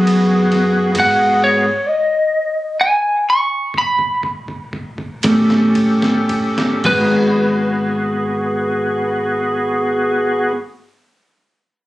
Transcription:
0, 0, Header, 1, 5, 480
1, 0, Start_track
1, 0, Key_signature, 5, "minor"
1, 0, Tempo, 902256
1, 511, Time_signature, 12, 3, 24, 8
1, 1482, Tempo, 972447
1, 2442, Tempo, 1032702
1, 2922, Tempo, 1084991
1, 3402, Tempo, 1113173
1, 5564, End_track
2, 0, Start_track
2, 0, Title_t, "Lead electric guitar"
2, 0, Program_c, 0, 29
2, 0, Note_on_c, 0, 71, 93
2, 530, Note_on_c, 0, 78, 112
2, 752, Note_off_c, 0, 78, 0
2, 765, Note_on_c, 0, 73, 84
2, 1005, Note_off_c, 0, 73, 0
2, 1005, Note_on_c, 0, 75, 87
2, 1475, Note_off_c, 0, 75, 0
2, 1493, Note_on_c, 0, 80, 93
2, 1715, Note_off_c, 0, 80, 0
2, 1735, Note_on_c, 0, 85, 98
2, 1956, Note_off_c, 0, 85, 0
2, 1974, Note_on_c, 0, 83, 105
2, 2198, Note_off_c, 0, 83, 0
2, 2912, Note_off_c, 0, 71, 0
2, 3408, Note_on_c, 0, 71, 83
2, 4985, Note_off_c, 0, 71, 0
2, 5564, End_track
3, 0, Start_track
3, 0, Title_t, "Tonewheel organ"
3, 0, Program_c, 1, 16
3, 0, Note_on_c, 1, 59, 64
3, 0, Note_on_c, 1, 66, 64
3, 0, Note_on_c, 1, 68, 73
3, 485, Note_off_c, 1, 59, 0
3, 487, Note_off_c, 1, 66, 0
3, 489, Note_off_c, 1, 68, 0
3, 494, Note_on_c, 1, 59, 67
3, 499, Note_on_c, 1, 68, 70
3, 500, Note_on_c, 1, 66, 65
3, 881, Note_off_c, 1, 59, 0
3, 884, Note_off_c, 1, 66, 0
3, 884, Note_off_c, 1, 68, 0
3, 2680, Note_on_c, 1, 67, 69
3, 2684, Note_on_c, 1, 69, 63
3, 2685, Note_on_c, 1, 61, 66
3, 3395, Note_off_c, 1, 67, 0
3, 3397, Note_off_c, 1, 61, 0
3, 3397, Note_off_c, 1, 69, 0
3, 3405, Note_on_c, 1, 66, 68
3, 3409, Note_on_c, 1, 59, 68
3, 3409, Note_on_c, 1, 68, 71
3, 4984, Note_off_c, 1, 66, 0
3, 4987, Note_off_c, 1, 59, 0
3, 4988, Note_off_c, 1, 68, 0
3, 5564, End_track
4, 0, Start_track
4, 0, Title_t, "Upright bass"
4, 0, Program_c, 2, 32
4, 0, Note_on_c, 2, 42, 107
4, 491, Note_off_c, 2, 42, 0
4, 508, Note_on_c, 2, 44, 82
4, 881, Note_off_c, 2, 44, 0
4, 2679, Note_on_c, 2, 45, 101
4, 3384, Note_off_c, 2, 45, 0
4, 3400, Note_on_c, 2, 32, 101
4, 4978, Note_off_c, 2, 32, 0
4, 5564, End_track
5, 0, Start_track
5, 0, Title_t, "Drums"
5, 38, Note_on_c, 9, 51, 58
5, 91, Note_off_c, 9, 51, 0
5, 275, Note_on_c, 9, 51, 58
5, 281, Note_on_c, 9, 38, 32
5, 328, Note_off_c, 9, 51, 0
5, 334, Note_off_c, 9, 38, 0
5, 505, Note_on_c, 9, 49, 72
5, 505, Note_on_c, 9, 51, 88
5, 509, Note_on_c, 9, 36, 112
5, 558, Note_off_c, 9, 49, 0
5, 558, Note_off_c, 9, 51, 0
5, 562, Note_off_c, 9, 36, 0
5, 1953, Note_on_c, 9, 36, 59
5, 2003, Note_off_c, 9, 36, 0
5, 2075, Note_on_c, 9, 36, 55
5, 2125, Note_off_c, 9, 36, 0
5, 2196, Note_on_c, 9, 36, 72
5, 2245, Note_off_c, 9, 36, 0
5, 2319, Note_on_c, 9, 36, 61
5, 2369, Note_off_c, 9, 36, 0
5, 2442, Note_on_c, 9, 36, 72
5, 2488, Note_off_c, 9, 36, 0
5, 2558, Note_on_c, 9, 36, 69
5, 2605, Note_off_c, 9, 36, 0
5, 2674, Note_on_c, 9, 51, 95
5, 2678, Note_on_c, 9, 36, 97
5, 2680, Note_on_c, 9, 38, 90
5, 2721, Note_off_c, 9, 51, 0
5, 2724, Note_off_c, 9, 36, 0
5, 2726, Note_off_c, 9, 38, 0
5, 2800, Note_on_c, 9, 38, 69
5, 2846, Note_off_c, 9, 38, 0
5, 2917, Note_on_c, 9, 51, 59
5, 2919, Note_on_c, 9, 36, 82
5, 2961, Note_off_c, 9, 51, 0
5, 2964, Note_off_c, 9, 36, 0
5, 3037, Note_on_c, 9, 38, 83
5, 3081, Note_off_c, 9, 38, 0
5, 3156, Note_on_c, 9, 51, 67
5, 3157, Note_on_c, 9, 36, 102
5, 3201, Note_off_c, 9, 36, 0
5, 3201, Note_off_c, 9, 51, 0
5, 3282, Note_on_c, 9, 38, 87
5, 3327, Note_off_c, 9, 38, 0
5, 3398, Note_on_c, 9, 49, 93
5, 3399, Note_on_c, 9, 36, 92
5, 3441, Note_off_c, 9, 49, 0
5, 3443, Note_off_c, 9, 36, 0
5, 5564, End_track
0, 0, End_of_file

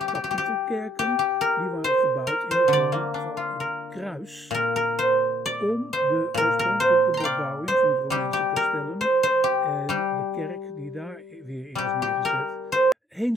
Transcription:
0, 0, Header, 1, 2, 480
1, 0, Start_track
1, 0, Tempo, 864553
1, 533, Time_signature, 2, 2, 24, 8
1, 1494, Tempo, 921659
1, 3414, Tempo, 882353
1, 5334, Tempo, 937500
1, 6877, End_track
2, 0, Start_track
2, 0, Title_t, "Guzheng"
2, 0, Program_c, 0, 107
2, 0, Note_on_c, 0, 55, 46
2, 0, Note_on_c, 0, 70, 63
2, 0, Note_on_c, 0, 72, 65
2, 4, Note_on_c, 0, 67, 37
2, 43, Note_off_c, 0, 67, 0
2, 45, Note_on_c, 0, 67, 40
2, 81, Note_off_c, 0, 67, 0
2, 83, Note_on_c, 0, 67, 35
2, 130, Note_off_c, 0, 67, 0
2, 132, Note_on_c, 0, 67, 42
2, 167, Note_off_c, 0, 72, 0
2, 168, Note_off_c, 0, 67, 0
2, 170, Note_on_c, 0, 67, 40
2, 208, Note_off_c, 0, 67, 0
2, 210, Note_on_c, 0, 67, 50
2, 547, Note_off_c, 0, 67, 0
2, 550, Note_on_c, 0, 67, 67
2, 630, Note_off_c, 0, 70, 0
2, 658, Note_off_c, 0, 67, 0
2, 661, Note_on_c, 0, 67, 55
2, 782, Note_on_c, 0, 70, 64
2, 1003, Note_off_c, 0, 55, 0
2, 1023, Note_on_c, 0, 72, 68
2, 1258, Note_off_c, 0, 70, 0
2, 1260, Note_on_c, 0, 70, 56
2, 1391, Note_off_c, 0, 72, 0
2, 1393, Note_on_c, 0, 72, 64
2, 1487, Note_on_c, 0, 50, 43
2, 1514, Note_on_c, 0, 74, 62
2, 1614, Note_on_c, 0, 58, 31
2, 1729, Note_on_c, 0, 62, 31
2, 1848, Note_on_c, 0, 65, 29
2, 1868, Note_off_c, 0, 74, 0
2, 1868, Note_on_c, 0, 73, 62
2, 1938, Note_off_c, 0, 67, 0
2, 1951, Note_off_c, 0, 72, 0
2, 1951, Note_off_c, 0, 73, 0
2, 1951, Note_on_c, 0, 72, 62
2, 1966, Note_off_c, 0, 70, 0
2, 1968, Note_on_c, 0, 70, 32
2, 2440, Note_on_c, 0, 46, 41
2, 2453, Note_off_c, 0, 70, 0
2, 2460, Note_on_c, 0, 70, 57
2, 2475, Note_off_c, 0, 72, 0
2, 2569, Note_off_c, 0, 70, 0
2, 2571, Note_on_c, 0, 70, 54
2, 2573, Note_off_c, 0, 58, 0
2, 2690, Note_on_c, 0, 72, 61
2, 2693, Note_off_c, 0, 62, 0
2, 2814, Note_off_c, 0, 65, 0
2, 2930, Note_off_c, 0, 50, 0
2, 2934, Note_on_c, 0, 74, 67
2, 3179, Note_off_c, 0, 72, 0
2, 3181, Note_on_c, 0, 72, 59
2, 3390, Note_off_c, 0, 46, 0
2, 3397, Note_on_c, 0, 46, 39
2, 3410, Note_off_c, 0, 70, 0
2, 3413, Note_on_c, 0, 70, 67
2, 3529, Note_off_c, 0, 70, 0
2, 3532, Note_on_c, 0, 70, 64
2, 3642, Note_off_c, 0, 72, 0
2, 3644, Note_on_c, 0, 72, 66
2, 3828, Note_on_c, 0, 84, 32
2, 3847, Note_on_c, 0, 82, 32
2, 3863, Note_on_c, 0, 79, 36
2, 3881, Note_on_c, 0, 77, 38
2, 3887, Note_off_c, 0, 74, 0
2, 3889, Note_on_c, 0, 74, 62
2, 4120, Note_off_c, 0, 72, 0
2, 4122, Note_on_c, 0, 72, 61
2, 4353, Note_on_c, 0, 55, 48
2, 4360, Note_on_c, 0, 67, 60
2, 4475, Note_off_c, 0, 67, 0
2, 4477, Note_on_c, 0, 67, 61
2, 4539, Note_off_c, 0, 84, 0
2, 4601, Note_off_c, 0, 70, 0
2, 4603, Note_on_c, 0, 70, 67
2, 4609, Note_off_c, 0, 82, 0
2, 4707, Note_off_c, 0, 79, 0
2, 4787, Note_off_c, 0, 77, 0
2, 4837, Note_off_c, 0, 46, 0
2, 4843, Note_off_c, 0, 72, 0
2, 4845, Note_on_c, 0, 72, 63
2, 4893, Note_off_c, 0, 74, 0
2, 4965, Note_off_c, 0, 72, 0
2, 4967, Note_on_c, 0, 72, 68
2, 5077, Note_off_c, 0, 67, 0
2, 5079, Note_on_c, 0, 67, 61
2, 5317, Note_off_c, 0, 55, 0
2, 5324, Note_on_c, 0, 55, 46
2, 5327, Note_off_c, 0, 67, 0
2, 5329, Note_on_c, 0, 67, 56
2, 5735, Note_off_c, 0, 70, 0
2, 6003, Note_off_c, 0, 72, 0
2, 6274, Note_off_c, 0, 55, 0
2, 6280, Note_on_c, 0, 55, 41
2, 6293, Note_off_c, 0, 67, 0
2, 6295, Note_on_c, 0, 67, 51
2, 6414, Note_off_c, 0, 67, 0
2, 6416, Note_on_c, 0, 67, 52
2, 6533, Note_on_c, 0, 70, 60
2, 6775, Note_on_c, 0, 72, 67
2, 6877, Note_off_c, 0, 55, 0
2, 6877, Note_off_c, 0, 67, 0
2, 6877, Note_off_c, 0, 70, 0
2, 6877, Note_off_c, 0, 72, 0
2, 6877, End_track
0, 0, End_of_file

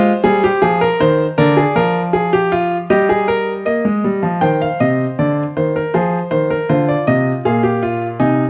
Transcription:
0, 0, Header, 1, 2, 480
1, 0, Start_track
1, 0, Tempo, 755668
1, 882, Time_signature, 4, 2, 24, 8
1, 5395, End_track
2, 0, Start_track
2, 0, Title_t, "Grand piano"
2, 0, Program_c, 0, 0
2, 0, Note_on_c, 0, 56, 84
2, 0, Note_on_c, 0, 65, 100
2, 0, Note_on_c, 0, 72, 84
2, 64, Note_off_c, 0, 65, 0
2, 66, Note_off_c, 0, 56, 0
2, 150, Note_on_c, 0, 68, 98
2, 152, Note_on_c, 0, 55, 82
2, 273, Note_off_c, 0, 68, 0
2, 278, Note_on_c, 0, 67, 92
2, 304, Note_off_c, 0, 55, 0
2, 392, Note_on_c, 0, 68, 93
2, 394, Note_on_c, 0, 53, 74
2, 397, Note_off_c, 0, 67, 0
2, 514, Note_off_c, 0, 68, 0
2, 516, Note_on_c, 0, 70, 98
2, 545, Note_off_c, 0, 53, 0
2, 629, Note_off_c, 0, 72, 0
2, 636, Note_off_c, 0, 70, 0
2, 636, Note_on_c, 0, 51, 81
2, 639, Note_on_c, 0, 72, 103
2, 787, Note_off_c, 0, 51, 0
2, 789, Note_off_c, 0, 72, 0
2, 875, Note_on_c, 0, 70, 101
2, 876, Note_on_c, 0, 74, 83
2, 878, Note_on_c, 0, 50, 82
2, 995, Note_off_c, 0, 70, 0
2, 995, Note_on_c, 0, 68, 90
2, 1028, Note_off_c, 0, 50, 0
2, 1115, Note_off_c, 0, 68, 0
2, 1115, Note_on_c, 0, 53, 79
2, 1116, Note_on_c, 0, 70, 97
2, 1267, Note_off_c, 0, 70, 0
2, 1354, Note_on_c, 0, 68, 90
2, 1474, Note_off_c, 0, 68, 0
2, 1479, Note_on_c, 0, 67, 95
2, 1597, Note_off_c, 0, 67, 0
2, 1600, Note_on_c, 0, 65, 94
2, 1750, Note_off_c, 0, 65, 0
2, 1814, Note_off_c, 0, 74, 0
2, 1817, Note_off_c, 0, 53, 0
2, 1843, Note_on_c, 0, 67, 92
2, 1843, Note_on_c, 0, 75, 78
2, 1844, Note_on_c, 0, 55, 76
2, 1960, Note_off_c, 0, 67, 0
2, 1964, Note_on_c, 0, 68, 86
2, 2081, Note_off_c, 0, 68, 0
2, 2083, Note_on_c, 0, 70, 94
2, 2233, Note_off_c, 0, 70, 0
2, 2312, Note_off_c, 0, 55, 0
2, 2314, Note_off_c, 0, 75, 0
2, 2320, Note_on_c, 0, 58, 71
2, 2323, Note_on_c, 0, 75, 79
2, 2441, Note_off_c, 0, 58, 0
2, 2444, Note_on_c, 0, 56, 68
2, 2564, Note_off_c, 0, 56, 0
2, 2568, Note_on_c, 0, 55, 73
2, 2685, Note_on_c, 0, 53, 73
2, 2687, Note_off_c, 0, 55, 0
2, 2797, Note_off_c, 0, 75, 0
2, 2802, Note_on_c, 0, 72, 71
2, 2803, Note_on_c, 0, 51, 72
2, 2803, Note_on_c, 0, 79, 75
2, 2806, Note_off_c, 0, 53, 0
2, 2926, Note_off_c, 0, 79, 0
2, 2932, Note_on_c, 0, 77, 72
2, 2957, Note_off_c, 0, 51, 0
2, 3050, Note_off_c, 0, 77, 0
2, 3051, Note_on_c, 0, 48, 61
2, 3051, Note_on_c, 0, 75, 74
2, 3202, Note_off_c, 0, 48, 0
2, 3202, Note_off_c, 0, 75, 0
2, 3295, Note_on_c, 0, 50, 63
2, 3295, Note_on_c, 0, 74, 71
2, 3445, Note_off_c, 0, 50, 0
2, 3445, Note_off_c, 0, 74, 0
2, 3526, Note_off_c, 0, 72, 0
2, 3535, Note_on_c, 0, 51, 65
2, 3536, Note_on_c, 0, 72, 72
2, 3653, Note_off_c, 0, 72, 0
2, 3658, Note_on_c, 0, 70, 69
2, 3685, Note_off_c, 0, 51, 0
2, 3773, Note_on_c, 0, 72, 69
2, 3774, Note_off_c, 0, 70, 0
2, 3774, Note_on_c, 0, 68, 72
2, 3775, Note_on_c, 0, 53, 68
2, 3924, Note_off_c, 0, 53, 0
2, 3924, Note_off_c, 0, 68, 0
2, 3998, Note_off_c, 0, 72, 0
2, 4008, Note_on_c, 0, 72, 76
2, 4009, Note_on_c, 0, 51, 68
2, 4128, Note_off_c, 0, 72, 0
2, 4131, Note_on_c, 0, 70, 71
2, 4160, Note_off_c, 0, 51, 0
2, 4250, Note_off_c, 0, 70, 0
2, 4250, Note_on_c, 0, 65, 61
2, 4252, Note_on_c, 0, 50, 66
2, 4253, Note_on_c, 0, 72, 74
2, 4370, Note_off_c, 0, 72, 0
2, 4373, Note_on_c, 0, 74, 74
2, 4402, Note_off_c, 0, 50, 0
2, 4490, Note_off_c, 0, 74, 0
2, 4492, Note_on_c, 0, 75, 80
2, 4494, Note_on_c, 0, 48, 70
2, 4641, Note_off_c, 0, 75, 0
2, 4642, Note_off_c, 0, 48, 0
2, 4716, Note_off_c, 0, 65, 0
2, 4733, Note_on_c, 0, 68, 80
2, 4734, Note_on_c, 0, 46, 68
2, 4734, Note_on_c, 0, 77, 68
2, 4848, Note_off_c, 0, 68, 0
2, 4848, Note_on_c, 0, 67, 73
2, 4965, Note_off_c, 0, 67, 0
2, 4971, Note_on_c, 0, 65, 79
2, 5119, Note_off_c, 0, 65, 0
2, 5195, Note_off_c, 0, 46, 0
2, 5196, Note_off_c, 0, 77, 0
2, 5206, Note_on_c, 0, 63, 81
2, 5207, Note_on_c, 0, 80, 67
2, 5208, Note_on_c, 0, 48, 67
2, 5354, Note_off_c, 0, 63, 0
2, 5356, Note_off_c, 0, 48, 0
2, 5395, Note_off_c, 0, 80, 0
2, 5395, End_track
0, 0, End_of_file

